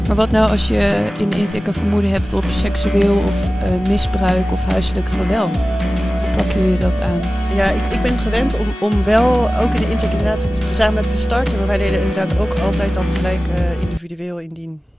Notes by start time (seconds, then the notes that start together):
Already playing: C2 B2 E3 G3 B3 D4
0.05 kick, ride, shaker
0.30 kick, shaker
0.48 ride, shaker
0.90 E3 G3 B3 D4, ride, shaker
1.15 ride, shaker
1.32 snare, ride, shaker
1.75 E2 E3 G3 B3 D4, ride, shaker
2.01 shaker
2.17 B1 A3 F#4, kick, ride, shaker
2.42 F#3 A3 B3 D4, snare
2.59 D5, ride, shaker
2.83 F#3 A3 B3, shaker
2.87 D4
3.01 snare, ride, shaker
3.27 snare
3.43 F#5, kick, ride, shaker
3.69 kick, shaker
3.85 ride, shaker
4.28 snare, ride, shaker
4.54 shaker
4.70 F#5, snare, ride, shaker
5.12 F#3 A3 B3 D4, ride, shaker
5.38 triangle, shaker
5.54 B1 E5, kick, ride, shaker
5.79 F#3 A3 B3 D4, snare
5.96 snare, ride, shaker
6.21 F#3 A3 B3, triangle, shaker
6.26 D4
6.39 D5, snare, open hi-hat, shaker
6.81 kick, ride, shaker
7.06 kick, shaker
7.20 G5, ride
7.24 F#5, shaker
7.65 B1 F#3 A3 B3 D4, ride, shaker
7.90 A1 F#3 A3 B3 E4, ride, shaker
8.07 snare, ride, shaker
8.33 F#3 A3 B3 E4
8.50 ride, shaker
8.75 shaker
8.92 C2, kick, ride, shaker
9.17 E3 G3 B3 D4, snare
9.34 F#5, ride, shaker
9.58 E3 G3 B3, shaker
9.62 D4
9.77 E5, snare, ride, shaker
10.03 snare
10.19 B4, kick, ride, shaker
10.44 kick, shaker
10.61 ride, shaker
11.03 ride, shaker
11.30 shaker
11.46 snare, ride, shaker
11.88 E3 G3 B3 D4, ride, shaker
12.13 triangle, shaker
12.30 C2, kick, ride, shaker
12.56 E3 G3 B3 D4, snare
12.73 snare, ride, shaker
12.97 E3 G3 B3, triangle, shaker
13.02 D4
13.15 snare, open hi-hat, shaker
13.57 kick, ride, shaker
13.82 kick, shaker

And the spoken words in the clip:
Maar wat nou als je in de intake een vermoeden hebt op seksueel of eh, misbruik of huiselijk geweld? Hoe pakken jullie dat aan? Ja, ik, ik ben gewend om, om wel ook in de intake inderdaad gezamenlijk te starten. Maar wij deden inderdaad ook altijd dan gelijk eh, individueel indien